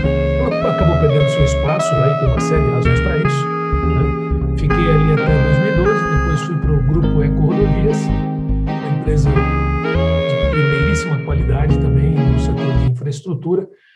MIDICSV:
0, 0, Header, 1, 6, 480
1, 0, Start_track
1, 0, Key_signature, -4, "major"
1, 0, Tempo, 582524
1, 30, Time_signature, 4, 2, 24, 8
1, 10611, End_track
2, 0, Start_track
2, 0, Title_t, "Alto saxophone"
2, 0, Program_c, 0, 65
2, 31, Note_on_c, 0, 73, 102
2, 415, Note_off_c, 0, 73, 0
2, 420, Note_on_c, 0, 75, 99
2, 507, Note_on_c, 0, 76, 107
2, 519, Note_off_c, 0, 75, 0
2, 904, Note_on_c, 0, 73, 96
2, 916, Note_off_c, 0, 76, 0
2, 982, Note_off_c, 0, 73, 0
2, 986, Note_on_c, 0, 73, 99
2, 1354, Note_off_c, 0, 73, 0
2, 1385, Note_on_c, 0, 75, 90
2, 1465, Note_off_c, 0, 75, 0
2, 1477, Note_on_c, 0, 76, 111
2, 1868, Note_on_c, 0, 73, 87
2, 1880, Note_off_c, 0, 76, 0
2, 1949, Note_off_c, 0, 73, 0
2, 1953, Note_on_c, 0, 68, 83
2, 2317, Note_off_c, 0, 68, 0
2, 2347, Note_on_c, 0, 70, 88
2, 2649, Note_off_c, 0, 70, 0
2, 2675, Note_on_c, 0, 68, 83
2, 3599, Note_off_c, 0, 68, 0
2, 3874, Note_on_c, 0, 68, 97
2, 4237, Note_off_c, 0, 68, 0
2, 4260, Note_on_c, 0, 70, 84
2, 4342, Note_on_c, 0, 72, 107
2, 4354, Note_off_c, 0, 70, 0
2, 4823, Note_on_c, 0, 68, 87
2, 4835, Note_off_c, 0, 72, 0
2, 5306, Note_off_c, 0, 68, 0
2, 7712, Note_on_c, 0, 68, 92
2, 8110, Note_on_c, 0, 70, 95
2, 8122, Note_off_c, 0, 68, 0
2, 8200, Note_on_c, 0, 73, 113
2, 8213, Note_off_c, 0, 70, 0
2, 8678, Note_on_c, 0, 70, 98
2, 8690, Note_off_c, 0, 73, 0
2, 9154, Note_off_c, 0, 70, 0
2, 10611, End_track
3, 0, Start_track
3, 0, Title_t, "String section"
3, 0, Program_c, 1, 48
3, 4259, Note_on_c, 1, 56, 71
3, 4261, Note_on_c, 1, 60, 68
3, 4262, Note_on_c, 1, 63, 68
3, 4264, Note_on_c, 1, 67, 82
3, 4403, Note_off_c, 1, 56, 0
3, 4404, Note_off_c, 1, 60, 0
3, 4405, Note_off_c, 1, 63, 0
3, 4406, Note_off_c, 1, 67, 0
3, 6181, Note_on_c, 1, 56, 77
3, 6183, Note_on_c, 1, 60, 65
3, 6184, Note_on_c, 1, 63, 73
3, 6185, Note_on_c, 1, 67, 87
3, 6324, Note_off_c, 1, 56, 0
3, 6325, Note_off_c, 1, 60, 0
3, 6326, Note_off_c, 1, 63, 0
3, 6326, Note_off_c, 1, 67, 0
3, 6505, Note_on_c, 1, 56, 76
3, 6507, Note_on_c, 1, 60, 68
3, 6509, Note_on_c, 1, 63, 69
3, 6512, Note_on_c, 1, 67, 86
3, 6692, Note_off_c, 1, 56, 0
3, 6693, Note_off_c, 1, 60, 0
3, 6694, Note_off_c, 1, 63, 0
3, 6695, Note_off_c, 1, 67, 0
3, 7141, Note_on_c, 1, 56, 74
3, 7142, Note_on_c, 1, 60, 68
3, 7142, Note_on_c, 1, 63, 73
3, 7144, Note_on_c, 1, 67, 86
3, 7284, Note_off_c, 1, 56, 0
3, 7284, Note_off_c, 1, 60, 0
3, 7285, Note_off_c, 1, 63, 0
3, 7286, Note_off_c, 1, 67, 0
3, 7622, Note_on_c, 1, 56, 77
3, 7624, Note_on_c, 1, 60, 70
3, 7624, Note_on_c, 1, 63, 66
3, 7626, Note_on_c, 1, 67, 78
3, 7765, Note_off_c, 1, 56, 0
3, 7766, Note_off_c, 1, 60, 0
3, 7766, Note_off_c, 1, 63, 0
3, 7767, Note_off_c, 1, 67, 0
3, 8102, Note_on_c, 1, 58, 72
3, 8104, Note_on_c, 1, 61, 63
3, 8105, Note_on_c, 1, 64, 65
3, 8106, Note_on_c, 1, 68, 84
3, 8245, Note_off_c, 1, 58, 0
3, 8246, Note_off_c, 1, 61, 0
3, 8246, Note_off_c, 1, 64, 0
3, 8247, Note_off_c, 1, 68, 0
3, 10023, Note_on_c, 1, 58, 77
3, 10025, Note_on_c, 1, 61, 68
3, 10026, Note_on_c, 1, 64, 69
3, 10029, Note_on_c, 1, 68, 84
3, 10165, Note_off_c, 1, 58, 0
3, 10166, Note_off_c, 1, 61, 0
3, 10167, Note_off_c, 1, 64, 0
3, 10168, Note_off_c, 1, 68, 0
3, 10352, Note_on_c, 1, 58, 75
3, 10354, Note_on_c, 1, 61, 71
3, 10354, Note_on_c, 1, 64, 70
3, 10357, Note_on_c, 1, 68, 86
3, 10536, Note_off_c, 1, 58, 0
3, 10536, Note_off_c, 1, 61, 0
3, 10536, Note_off_c, 1, 64, 0
3, 10538, Note_off_c, 1, 68, 0
3, 10611, End_track
4, 0, Start_track
4, 0, Title_t, "Tine electric piano"
4, 0, Program_c, 2, 4
4, 0, Control_c, 2, 64, 127
4, 25, Note_on_c, 2, 52, 68
4, 32, Note_on_c, 2, 58, 60
4, 38, Note_on_c, 2, 61, 61
4, 41, Control_c, 2, 64, 0
4, 44, Note_on_c, 2, 68, 74
4, 196, Control_c, 2, 64, 127
4, 1915, Note_off_c, 2, 52, 0
4, 1918, Note_off_c, 2, 58, 0
4, 1921, Note_off_c, 2, 61, 0
4, 1924, Note_off_c, 2, 68, 0
4, 1945, Note_on_c, 2, 52, 68
4, 1952, Note_on_c, 2, 58, 66
4, 1958, Note_on_c, 2, 61, 63
4, 1966, Note_on_c, 2, 68, 77
4, 3123, Note_off_c, 2, 52, 0
4, 3127, Note_off_c, 2, 58, 0
4, 3130, Note_off_c, 2, 61, 0
4, 3134, Note_off_c, 2, 68, 0
4, 3149, Note_on_c, 2, 52, 50
4, 3153, Note_on_c, 2, 58, 50
4, 3156, Note_on_c, 2, 61, 45
4, 3159, Note_on_c, 2, 67, 43
4, 3213, Note_on_c, 2, 68, 59
4, 3223, Note_off_c, 2, 67, 0
4, 3864, Note_on_c, 2, 51, 69
4, 3870, Note_off_c, 2, 52, 0
4, 3871, Note_on_c, 2, 56, 63
4, 3872, Note_off_c, 2, 58, 0
4, 3873, Note_off_c, 2, 61, 0
4, 3878, Note_on_c, 2, 60, 65
4, 3880, Control_c, 2, 64, 0
4, 3884, Note_on_c, 2, 79, 69
4, 3901, Note_off_c, 2, 68, 0
4, 4048, Control_c, 2, 64, 127
4, 5754, Note_off_c, 2, 51, 0
4, 5758, Note_off_c, 2, 56, 0
4, 5761, Note_off_c, 2, 60, 0
4, 5764, Note_off_c, 2, 79, 0
4, 5782, Note_on_c, 2, 51, 81
4, 5788, Note_on_c, 2, 56, 68
4, 5796, Note_on_c, 2, 60, 76
4, 5802, Note_on_c, 2, 70, 91
4, 7673, Note_off_c, 2, 51, 0
4, 7676, Note_off_c, 2, 56, 0
4, 7680, Note_off_c, 2, 60, 0
4, 7683, Note_off_c, 2, 70, 0
4, 7705, Note_on_c, 2, 52, 70
4, 7712, Note_on_c, 2, 58, 60
4, 7718, Note_on_c, 2, 61, 61
4, 7720, Control_c, 2, 64, 0
4, 7725, Note_on_c, 2, 68, 71
4, 7884, Control_c, 2, 64, 127
4, 9595, Note_off_c, 2, 52, 0
4, 9598, Note_off_c, 2, 58, 0
4, 9601, Note_off_c, 2, 61, 0
4, 9605, Note_off_c, 2, 68, 0
4, 9626, Note_on_c, 2, 52, 83
4, 9633, Note_on_c, 2, 58, 78
4, 9638, Note_on_c, 2, 61, 73
4, 9646, Note_on_c, 2, 68, 89
4, 10569, Note_off_c, 2, 52, 0
4, 10572, Note_off_c, 2, 58, 0
4, 10575, Note_off_c, 2, 61, 0
4, 10579, Note_off_c, 2, 68, 0
4, 10601, Control_c, 2, 64, 0
4, 10611, End_track
5, 0, Start_track
5, 0, Title_t, "Fingered electric bass"
5, 0, Program_c, 3, 33
5, 30, Note_on_c, 3, 37, 106
5, 352, Note_off_c, 3, 37, 0
5, 662, Note_on_c, 3, 39, 82
5, 858, Note_off_c, 3, 39, 0
5, 1147, Note_on_c, 3, 37, 82
5, 1341, Note_off_c, 3, 37, 0
5, 1624, Note_on_c, 3, 49, 91
5, 1695, Note_off_c, 3, 49, 0
5, 1864, Note_on_c, 3, 36, 88
5, 1935, Note_off_c, 3, 36, 0
5, 2106, Note_on_c, 3, 37, 91
5, 2176, Note_off_c, 3, 37, 0
5, 2347, Note_on_c, 3, 39, 84
5, 2416, Note_off_c, 3, 39, 0
5, 2434, Note_on_c, 3, 37, 93
5, 2557, Note_off_c, 3, 37, 0
5, 2673, Note_on_c, 3, 49, 98
5, 2797, Note_off_c, 3, 49, 0
5, 3068, Note_on_c, 3, 37, 87
5, 3137, Note_off_c, 3, 37, 0
5, 3155, Note_on_c, 3, 39, 88
5, 3278, Note_off_c, 3, 39, 0
5, 3310, Note_on_c, 3, 37, 87
5, 3378, Note_off_c, 3, 37, 0
5, 3547, Note_on_c, 3, 37, 82
5, 3616, Note_off_c, 3, 37, 0
5, 3635, Note_on_c, 3, 36, 86
5, 3758, Note_off_c, 3, 36, 0
5, 3787, Note_on_c, 3, 31, 85
5, 3856, Note_off_c, 3, 31, 0
5, 3875, Note_on_c, 3, 32, 95
5, 4194, Note_off_c, 3, 32, 0
5, 4351, Note_on_c, 3, 36, 101
5, 4547, Note_off_c, 3, 36, 0
5, 4746, Note_on_c, 3, 34, 80
5, 4816, Note_off_c, 3, 34, 0
5, 5072, Note_on_c, 3, 36, 97
5, 5196, Note_off_c, 3, 36, 0
5, 5465, Note_on_c, 3, 36, 92
5, 5535, Note_off_c, 3, 36, 0
5, 5550, Note_on_c, 3, 30, 94
5, 5675, Note_off_c, 3, 30, 0
5, 5704, Note_on_c, 3, 31, 86
5, 5775, Note_off_c, 3, 31, 0
5, 5791, Note_on_c, 3, 32, 98
5, 6112, Note_off_c, 3, 32, 0
5, 6270, Note_on_c, 3, 32, 105
5, 6466, Note_off_c, 3, 32, 0
5, 6665, Note_on_c, 3, 31, 87
5, 6735, Note_off_c, 3, 31, 0
5, 6993, Note_on_c, 3, 32, 98
5, 7117, Note_off_c, 3, 32, 0
5, 7474, Note_on_c, 3, 32, 91
5, 7597, Note_off_c, 3, 32, 0
5, 7626, Note_on_c, 3, 36, 86
5, 7696, Note_off_c, 3, 36, 0
5, 7716, Note_on_c, 3, 37, 114
5, 8035, Note_off_c, 3, 37, 0
5, 8196, Note_on_c, 3, 40, 95
5, 8390, Note_off_c, 3, 40, 0
5, 8589, Note_on_c, 3, 37, 93
5, 8658, Note_off_c, 3, 37, 0
5, 8916, Note_on_c, 3, 39, 91
5, 9038, Note_off_c, 3, 39, 0
5, 9309, Note_on_c, 3, 39, 77
5, 9378, Note_off_c, 3, 39, 0
5, 9397, Note_on_c, 3, 35, 102
5, 9519, Note_off_c, 3, 35, 0
5, 9551, Note_on_c, 3, 36, 83
5, 9619, Note_off_c, 3, 36, 0
5, 9637, Note_on_c, 3, 37, 111
5, 9955, Note_off_c, 3, 37, 0
5, 10116, Note_on_c, 3, 37, 101
5, 10310, Note_off_c, 3, 37, 0
5, 10506, Note_on_c, 3, 36, 85
5, 10576, Note_off_c, 3, 36, 0
5, 10611, End_track
6, 0, Start_track
6, 0, Title_t, "Muted fingered electric bass strokes"
6, 510, Note_on_c, 9, 29, 50
6, 592, Note_off_c, 9, 29, 0
6, 991, Note_on_c, 9, 29, 45
6, 1073, Note_off_c, 9, 29, 0
6, 4985, Note_on_c, 9, 29, 48
6, 5067, Note_off_c, 9, 29, 0
6, 6907, Note_on_c, 9, 29, 50
6, 6989, Note_off_c, 9, 29, 0
6, 8830, Note_on_c, 9, 29, 49
6, 8913, Note_off_c, 9, 29, 0
6, 10611, End_track
0, 0, End_of_file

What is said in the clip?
ela acabou perdendo seu espaço, aí tem uma série de razões para isso. Né? Fiquei ali até 2012, depois fui para o Grupo Eco Rodovias, uma empresa de primeiríssima qualidade também no setor de infraestrutura,